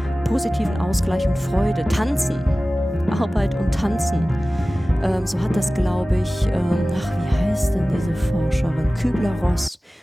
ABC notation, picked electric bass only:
X:1
M:4/4
L:1/16
Q:"Swing 16ths" 1/4=99
K:Ablyd
V:1 name="Picked electric bass" clef=bass
_D,,3 D,, E,,2 F,,2 C,,2 C,,2 D,,2 C,,2 | _D,,3 E,, F,,2 C,,2 D,,2 E,,2 D,,2 G,,, z | A,,,3 B,,, C,,2 G,,,2 G,,,2 A,,,2 F,,,2 G,,,2 | A,,,3 C,, A,,,2 B,,,2 C,,2 B,,,2 A,,,2 _D,,2 |]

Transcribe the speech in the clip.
positiven Ausgleich und Freude. Tanzen, Arbeit und Tanzen. Ähm, so hat das, glaube ich, ähm, ach, wie heißt denn diese Forscherin? Kübler-Ross